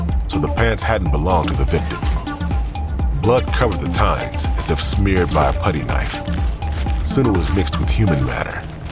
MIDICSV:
0, 0, Header, 1, 4, 480
1, 0, Start_track
1, 0, Key_signature, -1, "minor"
1, 0, Tempo, 483871
1, 88, Time_signature, 4, 2, 24, 8
1, 8195, End_track
2, 0, Start_track
2, 0, Title_t, "Synth arpeggio sound"
2, 0, Program_c, 0, 84
2, 328, Note_on_c, 0, 62, 104
2, 386, Note_off_c, 0, 62, 0
2, 466, Note_on_c, 0, 62, 76
2, 509, Note_off_c, 0, 62, 0
2, 1289, Note_on_c, 0, 57, 81
2, 1323, Note_off_c, 0, 57, 0
2, 1426, Note_on_c, 0, 62, 97
2, 1470, Note_off_c, 0, 62, 0
2, 1666, Note_on_c, 0, 62, 73
2, 1709, Note_off_c, 0, 62, 0
2, 1906, Note_on_c, 0, 65, 75
2, 1932, Note_off_c, 0, 65, 0
2, 2248, Note_on_c, 0, 62, 102
2, 2306, Note_off_c, 0, 62, 0
2, 2387, Note_on_c, 0, 62, 71
2, 2430, Note_off_c, 0, 62, 0
2, 3209, Note_on_c, 0, 69, 75
2, 3296, Note_off_c, 0, 69, 0
2, 3346, Note_on_c, 0, 62, 100
2, 3411, Note_off_c, 0, 62, 0
2, 3586, Note_on_c, 0, 62, 74
2, 3629, Note_off_c, 0, 62, 0
2, 3688, Note_on_c, 0, 60, 78
2, 3776, Note_off_c, 0, 60, 0
2, 3826, Note_on_c, 0, 60, 77
2, 3852, Note_off_c, 0, 60, 0
2, 4168, Note_on_c, 0, 62, 103
2, 4227, Note_off_c, 0, 62, 0
2, 4305, Note_on_c, 0, 62, 75
2, 4349, Note_off_c, 0, 62, 0
2, 5129, Note_on_c, 0, 57, 81
2, 5164, Note_off_c, 0, 57, 0
2, 5267, Note_on_c, 0, 62, 100
2, 5310, Note_off_c, 0, 62, 0
2, 5506, Note_on_c, 0, 62, 74
2, 5549, Note_off_c, 0, 62, 0
2, 5746, Note_on_c, 0, 74, 77
2, 5790, Note_off_c, 0, 74, 0
2, 6088, Note_on_c, 0, 62, 101
2, 6146, Note_off_c, 0, 62, 0
2, 6225, Note_on_c, 0, 62, 78
2, 6269, Note_off_c, 0, 62, 0
2, 7048, Note_on_c, 0, 57, 79
2, 7083, Note_off_c, 0, 57, 0
2, 7185, Note_on_c, 0, 62, 103
2, 7229, Note_off_c, 0, 62, 0
2, 7426, Note_on_c, 0, 62, 76
2, 7469, Note_off_c, 0, 62, 0
2, 7666, Note_on_c, 0, 74, 79
2, 7709, Note_off_c, 0, 74, 0
2, 8008, Note_on_c, 0, 62, 103
2, 8066, Note_off_c, 0, 62, 0
2, 8146, Note_on_c, 0, 62, 77
2, 8189, Note_off_c, 0, 62, 0
2, 8195, End_track
3, 0, Start_track
3, 0, Title_t, "Sub bass"
3, 0, Program_c, 1, 38
3, 89, Note_on_c, 1, 38, 97
3, 192, Note_off_c, 1, 38, 0
3, 466, Note_on_c, 1, 38, 103
3, 543, Note_off_c, 1, 38, 0
3, 809, Note_on_c, 1, 38, 89
3, 912, Note_off_c, 1, 38, 0
3, 947, Note_on_c, 1, 36, 89
3, 1023, Note_off_c, 1, 36, 0
3, 1187, Note_on_c, 1, 38, 103
3, 1263, Note_off_c, 1, 38, 0
3, 1289, Note_on_c, 1, 38, 88
3, 1392, Note_off_c, 1, 38, 0
3, 1427, Note_on_c, 1, 38, 85
3, 1667, Note_on_c, 1, 41, 86
3, 1682, Note_off_c, 1, 38, 0
3, 1743, Note_off_c, 1, 41, 0
3, 1768, Note_on_c, 1, 38, 80
3, 1871, Note_off_c, 1, 38, 0
3, 2009, Note_on_c, 1, 38, 91
3, 2112, Note_off_c, 1, 38, 0
3, 2387, Note_on_c, 1, 38, 105
3, 2463, Note_off_c, 1, 38, 0
3, 2729, Note_on_c, 1, 38, 87
3, 2832, Note_off_c, 1, 38, 0
3, 2867, Note_on_c, 1, 36, 89
3, 2943, Note_off_c, 1, 36, 0
3, 3107, Note_on_c, 1, 38, 94
3, 3183, Note_off_c, 1, 38, 0
3, 3347, Note_on_c, 1, 38, 78
3, 3423, Note_off_c, 1, 38, 0
3, 3587, Note_on_c, 1, 38, 103
3, 3663, Note_off_c, 1, 38, 0
3, 3689, Note_on_c, 1, 38, 84
3, 3792, Note_off_c, 1, 38, 0
3, 3826, Note_on_c, 1, 38, 86
3, 3903, Note_off_c, 1, 38, 0
3, 3929, Note_on_c, 1, 38, 96
3, 4032, Note_off_c, 1, 38, 0
3, 4306, Note_on_c, 1, 38, 105
3, 4383, Note_off_c, 1, 38, 0
3, 4649, Note_on_c, 1, 38, 90
3, 4752, Note_off_c, 1, 38, 0
3, 4787, Note_on_c, 1, 36, 94
3, 4863, Note_off_c, 1, 36, 0
3, 5027, Note_on_c, 1, 38, 103
3, 5103, Note_off_c, 1, 38, 0
3, 5129, Note_on_c, 1, 38, 84
3, 5232, Note_off_c, 1, 38, 0
3, 5266, Note_on_c, 1, 38, 80
3, 5507, Note_on_c, 1, 41, 89
3, 5522, Note_off_c, 1, 38, 0
3, 5583, Note_off_c, 1, 41, 0
3, 5608, Note_on_c, 1, 38, 80
3, 5712, Note_off_c, 1, 38, 0
3, 5849, Note_on_c, 1, 38, 98
3, 5952, Note_off_c, 1, 38, 0
3, 6226, Note_on_c, 1, 38, 107
3, 6303, Note_off_c, 1, 38, 0
3, 6568, Note_on_c, 1, 38, 92
3, 6671, Note_off_c, 1, 38, 0
3, 6707, Note_on_c, 1, 36, 96
3, 6783, Note_off_c, 1, 36, 0
3, 6946, Note_on_c, 1, 38, 90
3, 7023, Note_off_c, 1, 38, 0
3, 7186, Note_on_c, 1, 38, 78
3, 7263, Note_off_c, 1, 38, 0
3, 7426, Note_on_c, 1, 38, 100
3, 7503, Note_off_c, 1, 38, 0
3, 7528, Note_on_c, 1, 38, 84
3, 7631, Note_off_c, 1, 38, 0
3, 7667, Note_on_c, 1, 38, 86
3, 7743, Note_off_c, 1, 38, 0
3, 7768, Note_on_c, 1, 38, 100
3, 7871, Note_off_c, 1, 38, 0
3, 8146, Note_on_c, 1, 38, 105
3, 8195, Note_off_c, 1, 38, 0
3, 8195, End_track
4, 0, Start_track
4, 0, Title_t, "Drums"
4, 88, Note_on_c, 9, 77, 46
4, 89, Note_on_c, 9, 36, 117
4, 89, Note_on_c, 9, 82, 88
4, 187, Note_off_c, 9, 77, 0
4, 188, Note_off_c, 9, 36, 0
4, 188, Note_off_c, 9, 82, 0
4, 328, Note_on_c, 9, 77, 80
4, 329, Note_on_c, 9, 46, 92
4, 329, Note_on_c, 9, 82, 68
4, 428, Note_off_c, 9, 46, 0
4, 428, Note_off_c, 9, 77, 0
4, 428, Note_off_c, 9, 82, 0
4, 466, Note_on_c, 9, 38, 41
4, 566, Note_off_c, 9, 38, 0
4, 568, Note_on_c, 9, 38, 112
4, 568, Note_on_c, 9, 82, 80
4, 569, Note_on_c, 9, 36, 105
4, 569, Note_on_c, 9, 77, 82
4, 667, Note_off_c, 9, 38, 0
4, 667, Note_off_c, 9, 82, 0
4, 668, Note_off_c, 9, 36, 0
4, 668, Note_off_c, 9, 77, 0
4, 809, Note_on_c, 9, 46, 92
4, 809, Note_on_c, 9, 82, 68
4, 810, Note_on_c, 9, 56, 60
4, 810, Note_on_c, 9, 77, 45
4, 908, Note_off_c, 9, 46, 0
4, 908, Note_off_c, 9, 82, 0
4, 909, Note_off_c, 9, 56, 0
4, 909, Note_off_c, 9, 77, 0
4, 1049, Note_on_c, 9, 36, 116
4, 1049, Note_on_c, 9, 77, 83
4, 1049, Note_on_c, 9, 82, 87
4, 1148, Note_off_c, 9, 36, 0
4, 1148, Note_off_c, 9, 82, 0
4, 1149, Note_off_c, 9, 77, 0
4, 1289, Note_on_c, 9, 46, 97
4, 1289, Note_on_c, 9, 77, 79
4, 1388, Note_off_c, 9, 46, 0
4, 1388, Note_off_c, 9, 77, 0
4, 1427, Note_on_c, 9, 64, 90
4, 1526, Note_off_c, 9, 64, 0
4, 1529, Note_on_c, 9, 36, 110
4, 1529, Note_on_c, 9, 38, 113
4, 1529, Note_on_c, 9, 77, 46
4, 1529, Note_on_c, 9, 82, 86
4, 1628, Note_off_c, 9, 36, 0
4, 1628, Note_off_c, 9, 38, 0
4, 1628, Note_off_c, 9, 77, 0
4, 1628, Note_off_c, 9, 82, 0
4, 1667, Note_on_c, 9, 46, 38
4, 1766, Note_off_c, 9, 46, 0
4, 1769, Note_on_c, 9, 46, 94
4, 1769, Note_on_c, 9, 64, 74
4, 1769, Note_on_c, 9, 77, 76
4, 1769, Note_on_c, 9, 82, 67
4, 1868, Note_off_c, 9, 46, 0
4, 1868, Note_off_c, 9, 64, 0
4, 1868, Note_off_c, 9, 77, 0
4, 1868, Note_off_c, 9, 82, 0
4, 2009, Note_on_c, 9, 36, 124
4, 2009, Note_on_c, 9, 77, 79
4, 2009, Note_on_c, 9, 82, 91
4, 2108, Note_off_c, 9, 36, 0
4, 2108, Note_off_c, 9, 77, 0
4, 2108, Note_off_c, 9, 82, 0
4, 2146, Note_on_c, 9, 56, 61
4, 2245, Note_off_c, 9, 56, 0
4, 2249, Note_on_c, 9, 46, 92
4, 2249, Note_on_c, 9, 77, 46
4, 2249, Note_on_c, 9, 82, 66
4, 2348, Note_off_c, 9, 46, 0
4, 2348, Note_off_c, 9, 77, 0
4, 2348, Note_off_c, 9, 82, 0
4, 2386, Note_on_c, 9, 64, 82
4, 2387, Note_on_c, 9, 42, 42
4, 2485, Note_off_c, 9, 64, 0
4, 2486, Note_off_c, 9, 42, 0
4, 2489, Note_on_c, 9, 36, 108
4, 2489, Note_on_c, 9, 38, 108
4, 2489, Note_on_c, 9, 77, 80
4, 2489, Note_on_c, 9, 82, 86
4, 2588, Note_off_c, 9, 36, 0
4, 2588, Note_off_c, 9, 38, 0
4, 2588, Note_off_c, 9, 82, 0
4, 2589, Note_off_c, 9, 77, 0
4, 2627, Note_on_c, 9, 38, 42
4, 2726, Note_off_c, 9, 38, 0
4, 2728, Note_on_c, 9, 82, 65
4, 2729, Note_on_c, 9, 46, 94
4, 2730, Note_on_c, 9, 77, 76
4, 2828, Note_off_c, 9, 82, 0
4, 2829, Note_off_c, 9, 46, 0
4, 2829, Note_off_c, 9, 77, 0
4, 2968, Note_on_c, 9, 82, 84
4, 2969, Note_on_c, 9, 36, 119
4, 2970, Note_on_c, 9, 77, 46
4, 3067, Note_off_c, 9, 82, 0
4, 3068, Note_off_c, 9, 36, 0
4, 3069, Note_off_c, 9, 77, 0
4, 3209, Note_on_c, 9, 82, 65
4, 3210, Note_on_c, 9, 46, 94
4, 3210, Note_on_c, 9, 64, 88
4, 3210, Note_on_c, 9, 77, 80
4, 3308, Note_off_c, 9, 82, 0
4, 3309, Note_off_c, 9, 46, 0
4, 3309, Note_off_c, 9, 64, 0
4, 3309, Note_off_c, 9, 77, 0
4, 3448, Note_on_c, 9, 38, 112
4, 3448, Note_on_c, 9, 82, 82
4, 3449, Note_on_c, 9, 36, 111
4, 3449, Note_on_c, 9, 56, 60
4, 3449, Note_on_c, 9, 77, 79
4, 3547, Note_off_c, 9, 38, 0
4, 3547, Note_off_c, 9, 82, 0
4, 3548, Note_off_c, 9, 36, 0
4, 3549, Note_off_c, 9, 56, 0
4, 3549, Note_off_c, 9, 77, 0
4, 3587, Note_on_c, 9, 46, 39
4, 3687, Note_off_c, 9, 46, 0
4, 3689, Note_on_c, 9, 46, 94
4, 3689, Note_on_c, 9, 77, 44
4, 3689, Note_on_c, 9, 82, 67
4, 3788, Note_off_c, 9, 77, 0
4, 3788, Note_off_c, 9, 82, 0
4, 3789, Note_off_c, 9, 46, 0
4, 3826, Note_on_c, 9, 42, 43
4, 3827, Note_on_c, 9, 64, 81
4, 3925, Note_off_c, 9, 42, 0
4, 3926, Note_off_c, 9, 64, 0
4, 3929, Note_on_c, 9, 36, 121
4, 3929, Note_on_c, 9, 77, 78
4, 3929, Note_on_c, 9, 82, 90
4, 4028, Note_off_c, 9, 36, 0
4, 4028, Note_off_c, 9, 77, 0
4, 4028, Note_off_c, 9, 82, 0
4, 4168, Note_on_c, 9, 82, 69
4, 4169, Note_on_c, 9, 46, 86
4, 4169, Note_on_c, 9, 77, 45
4, 4267, Note_off_c, 9, 82, 0
4, 4268, Note_off_c, 9, 46, 0
4, 4268, Note_off_c, 9, 77, 0
4, 4306, Note_on_c, 9, 38, 41
4, 4405, Note_off_c, 9, 38, 0
4, 4409, Note_on_c, 9, 36, 103
4, 4409, Note_on_c, 9, 38, 110
4, 4409, Note_on_c, 9, 77, 75
4, 4409, Note_on_c, 9, 82, 84
4, 4508, Note_off_c, 9, 36, 0
4, 4508, Note_off_c, 9, 38, 0
4, 4508, Note_off_c, 9, 77, 0
4, 4508, Note_off_c, 9, 82, 0
4, 4546, Note_on_c, 9, 56, 63
4, 4645, Note_off_c, 9, 56, 0
4, 4648, Note_on_c, 9, 77, 80
4, 4649, Note_on_c, 9, 46, 86
4, 4649, Note_on_c, 9, 82, 70
4, 4747, Note_off_c, 9, 77, 0
4, 4748, Note_off_c, 9, 46, 0
4, 4748, Note_off_c, 9, 82, 0
4, 4889, Note_on_c, 9, 36, 110
4, 4889, Note_on_c, 9, 77, 45
4, 4889, Note_on_c, 9, 82, 88
4, 4988, Note_off_c, 9, 36, 0
4, 4988, Note_off_c, 9, 77, 0
4, 4988, Note_off_c, 9, 82, 0
4, 5128, Note_on_c, 9, 77, 76
4, 5129, Note_on_c, 9, 46, 93
4, 5227, Note_off_c, 9, 77, 0
4, 5228, Note_off_c, 9, 46, 0
4, 5266, Note_on_c, 9, 64, 88
4, 5365, Note_off_c, 9, 64, 0
4, 5368, Note_on_c, 9, 38, 116
4, 5368, Note_on_c, 9, 77, 80
4, 5368, Note_on_c, 9, 82, 85
4, 5369, Note_on_c, 9, 36, 103
4, 5369, Note_on_c, 9, 37, 97
4, 5467, Note_off_c, 9, 38, 0
4, 5467, Note_off_c, 9, 77, 0
4, 5467, Note_off_c, 9, 82, 0
4, 5468, Note_off_c, 9, 36, 0
4, 5468, Note_off_c, 9, 37, 0
4, 5506, Note_on_c, 9, 46, 37
4, 5606, Note_off_c, 9, 46, 0
4, 5608, Note_on_c, 9, 38, 104
4, 5608, Note_on_c, 9, 64, 73
4, 5608, Note_on_c, 9, 77, 44
4, 5608, Note_on_c, 9, 82, 77
4, 5609, Note_on_c, 9, 46, 94
4, 5707, Note_off_c, 9, 64, 0
4, 5707, Note_off_c, 9, 77, 0
4, 5708, Note_off_c, 9, 38, 0
4, 5708, Note_off_c, 9, 46, 0
4, 5708, Note_off_c, 9, 82, 0
4, 5848, Note_on_c, 9, 56, 65
4, 5848, Note_on_c, 9, 77, 73
4, 5849, Note_on_c, 9, 36, 112
4, 5849, Note_on_c, 9, 82, 92
4, 5947, Note_off_c, 9, 56, 0
4, 5947, Note_off_c, 9, 77, 0
4, 5948, Note_off_c, 9, 36, 0
4, 5948, Note_off_c, 9, 82, 0
4, 6088, Note_on_c, 9, 77, 74
4, 6088, Note_on_c, 9, 82, 69
4, 6089, Note_on_c, 9, 46, 82
4, 6187, Note_off_c, 9, 77, 0
4, 6188, Note_off_c, 9, 46, 0
4, 6188, Note_off_c, 9, 82, 0
4, 6226, Note_on_c, 9, 42, 41
4, 6226, Note_on_c, 9, 64, 88
4, 6325, Note_off_c, 9, 42, 0
4, 6325, Note_off_c, 9, 64, 0
4, 6328, Note_on_c, 9, 38, 112
4, 6328, Note_on_c, 9, 77, 42
4, 6328, Note_on_c, 9, 82, 88
4, 6329, Note_on_c, 9, 36, 103
4, 6427, Note_off_c, 9, 38, 0
4, 6427, Note_off_c, 9, 77, 0
4, 6427, Note_off_c, 9, 82, 0
4, 6428, Note_off_c, 9, 36, 0
4, 6466, Note_on_c, 9, 38, 43
4, 6565, Note_off_c, 9, 38, 0
4, 6568, Note_on_c, 9, 46, 90
4, 6568, Note_on_c, 9, 77, 73
4, 6568, Note_on_c, 9, 82, 68
4, 6667, Note_off_c, 9, 77, 0
4, 6667, Note_off_c, 9, 82, 0
4, 6668, Note_off_c, 9, 46, 0
4, 6808, Note_on_c, 9, 36, 106
4, 6808, Note_on_c, 9, 77, 76
4, 6808, Note_on_c, 9, 82, 91
4, 6907, Note_off_c, 9, 77, 0
4, 6907, Note_off_c, 9, 82, 0
4, 6908, Note_off_c, 9, 36, 0
4, 7048, Note_on_c, 9, 46, 91
4, 7048, Note_on_c, 9, 64, 86
4, 7048, Note_on_c, 9, 77, 43
4, 7048, Note_on_c, 9, 82, 69
4, 7147, Note_off_c, 9, 64, 0
4, 7147, Note_off_c, 9, 77, 0
4, 7148, Note_off_c, 9, 46, 0
4, 7148, Note_off_c, 9, 82, 0
4, 7186, Note_on_c, 9, 56, 63
4, 7285, Note_off_c, 9, 56, 0
4, 7288, Note_on_c, 9, 36, 100
4, 7288, Note_on_c, 9, 37, 97
4, 7288, Note_on_c, 9, 38, 119
4, 7288, Note_on_c, 9, 77, 71
4, 7288, Note_on_c, 9, 82, 84
4, 7387, Note_off_c, 9, 37, 0
4, 7387, Note_off_c, 9, 38, 0
4, 7387, Note_off_c, 9, 77, 0
4, 7387, Note_off_c, 9, 82, 0
4, 7388, Note_off_c, 9, 36, 0
4, 7426, Note_on_c, 9, 46, 36
4, 7525, Note_off_c, 9, 46, 0
4, 7528, Note_on_c, 9, 46, 91
4, 7528, Note_on_c, 9, 77, 72
4, 7528, Note_on_c, 9, 82, 69
4, 7627, Note_off_c, 9, 46, 0
4, 7627, Note_off_c, 9, 77, 0
4, 7627, Note_off_c, 9, 82, 0
4, 7665, Note_on_c, 9, 64, 78
4, 7666, Note_on_c, 9, 42, 42
4, 7765, Note_off_c, 9, 42, 0
4, 7765, Note_off_c, 9, 64, 0
4, 7768, Note_on_c, 9, 36, 115
4, 7768, Note_on_c, 9, 77, 42
4, 7768, Note_on_c, 9, 82, 91
4, 7867, Note_off_c, 9, 77, 0
4, 7867, Note_off_c, 9, 82, 0
4, 7868, Note_off_c, 9, 36, 0
4, 8008, Note_on_c, 9, 46, 84
4, 8008, Note_on_c, 9, 77, 77
4, 8008, Note_on_c, 9, 82, 66
4, 8107, Note_off_c, 9, 46, 0
4, 8107, Note_off_c, 9, 77, 0
4, 8107, Note_off_c, 9, 82, 0
4, 8145, Note_on_c, 9, 38, 42
4, 8195, Note_off_c, 9, 38, 0
4, 8195, End_track
0, 0, End_of_file